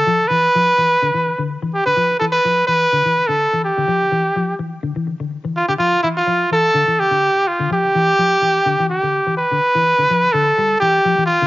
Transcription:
X:1
M:4/4
L:1/16
Q:"Swing 16ths" 1/4=126
K:Gmix
V:1 name="Trumpet"
A2 B8- B2 z2 G B- | B2 A B3 B4- B A3 G2- | G6 z8 F G | F2 E F3 A4 G4 F2 |
G8- G2 G4 B2- | B6 A4 G4 F2 |]
V:2 name="Clean electric guitar" clef=bass
F,2 E,2 F,2 E,2 D, E,2 D,2 E,2 D, | F,2 E,2 F,2 E,2 D, E,2 D,2 E,2 D, | F,2 E,2 F,2 E,2 D, E,2 D,2 E,2 D, | F,2 E,2 F,2 E,2 D, E,2 D,2 z2 D, |
F,2 E,2 F,2 E,2 D, E,2 D,2 E,2 D, | z E,2 D, F,2 D,2 G,2 E,2 F, E,2 D, |]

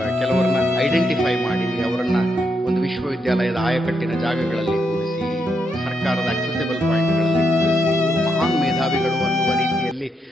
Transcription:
X:1
M:3/4
L:1/16
Q:1/4=56
K:Em
V:1 name="Violin"
e4 ^d4 z4 | z2 c2 B4 ^d4 | e6 f2 g4 |]
V:2 name="Nylon-string guitar" clef=bass
B,, F, B, F, F F, B, F, F F, B, F, | E, G, B, G, G G, B, G, B,, F, A, C | E, G, B, G, G G, B, G, G G, B, G, |]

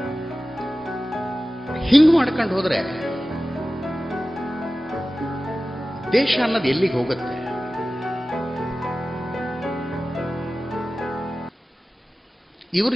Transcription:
X:1
M:3/4
L:1/8
Q:1/4=110
K:Bmix
V:1 name="Felt piano"
[CFc] [Dd] [Gg] [Ff] [Gdg]2 | [FBf]3 z [Ee] [CGc]- | [CGc] [Dd] [Ee] [Ff] [Gg] [Ee] | [FAcf] [Gg] [Aea]2 [Ff] [DFd]- |
[DFd] [Ee] [Ff] [Gg] [Aa] [Ff] | [GBeg] [Aa] [Bfb]2 [B,B] [CGc]- | [CGc] [EBe]2 [Aa] [GBg]2 |]
V:2 name="Felt piano" clef=bass
[B,,,B,,] F, B, F, B,,2 | [E,,,E,,] B,, E, F, B,2 | [E,,,E,,] B,, E, G, B,2 | [F,,,F,,] C, A, C A,2 |
[B,,,B,,] F, B, F, B,,2 | [E,,,E,,] B,, E, F, E,2 | [E,,,E,,] B,, E, G, B,2 |]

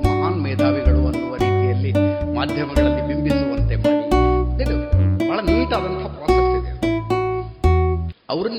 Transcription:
X:1
M:5/8
L:1/8
Q:1/4=111
K:Bm
V:1 name="Nylon-string guitar"
F2 D2 E | F2 D2 E | D2 C2 D | F2 D2 E |
E F2 F2 | E F2 F2 |]
V:2 name="Upright bass" clef=bass
G,,3 D,, z | G,,3 E,, z | D,,3 A,,, z | B,,,3 F,, z |
D,,3 B,,,2 | A,,,3 E,,2 |]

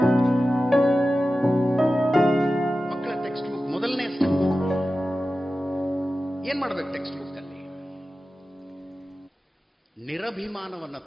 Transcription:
X:1
M:6/8
L:1/8
Q:3/8=49
K:F#
V:1 name="Upright piano"
[B,B]2 [Cc]2 z [Dd] | [Ee]4- [Ee] z | z6 | z6 |]
V:2 name="Upright piano" clef=bass
[B,,F,C]4 [B,,F,C] z | [C,E,G,]6 | [F,,C,F,CAc]6- | [F,,C,F,CAc]6 |]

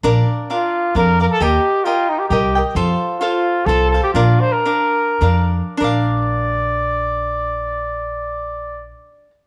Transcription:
X:1
M:3/4
L:1/16
Q:"Swing" 1/4=122
K:Bb
V:1 name="Cavaquinho"
[DBdf]4 [DBdf]4 [DBdf]2 [Bdf]2 | [GBeg]4 [GBeg]4 [GBeg]2 [Beg]2 | [FAcf]4 [FAcf]4 [FAcf]2 [Acf]2 | [DBdf]4 [DBdf]4 [DBdf]4 |
[DBdf]12- | [DBdf]12 |]
V:2 name="Trumpet"
z4 F4 B2 B A | G4 F2 E G G3 z | z4 F4 A2 A G | F2 c B6- B z2 |
d12- | d12 |]
V:3 name="Upright bass" clef=bass
B,,,2 z6 F,,4 | E,,2 z6 C,,4 | F,,2 z6 C,,4 | B,,,2 z6 F,,4 |
B,,,12- | B,,,12 |]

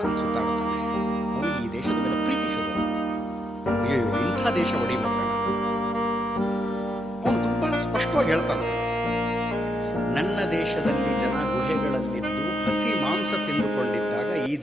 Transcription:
X:1
M:4/4
L:1/16
Q:1/4=66
K:Eb
V:1 name="Grand piano"
[G,B,EB]4 [G,B,G]4 [G,B,EB]4 [G,B,EF]4 | [G,B,DB]4 [G,B,DB]4 [G,B,DG]4 [G,B,DB]4 | [F,B,DB]4 [F,B,DB]4 [F,B,DB]4 [F,B,DB]4 | [A,CEc]4 [A,CEc]4 [A,CEc]4 [A,CEc]4 |]
V:2 name="Grand piano" clef=bass
[E,,E,]16 | [G,,,G,,]16 | [B,,,B,,]16 | [C,,C,]16 |]
V:3 name="Tenor saxophone"
B,6 D2 E6 z2 | z2 D C3 B,4 B,2 G,3 z | z2 D C3 B,4 A,2 A,4 | B,2 C3 z E6 A,4 |]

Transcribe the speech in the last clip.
ಅಂತ ಸುತ್ತಾಡ್ತಾನೆ. ಅವನಿಗೆ ಈ ದೇಶದ ಮೇಲೆ ಪ್ರೀತಿ ಶುರುವಾಗ್ಬಿಡುತ್ತೆ. ಅಯ್ಯಯ್ಯೋ, ಇಂಥ ದೇಶ ಒಡಿಬೇಕ ನಾನು ಅಂತ. ಅವನು ತುಂಬ ಸ್ಪಷ್ಟವಾಗಿ ಹೇಳ್ತಾನವನು ನನ್ನ ದೇಶದಲ್ಲಿ ಜನ ಗುಹೆಗಳಲ್ಲಿದ್ದು ಹಸಿ ಮಾಂಸ ತಿಂದುಕೊಂಡಿದ್ದಾಗ ಈ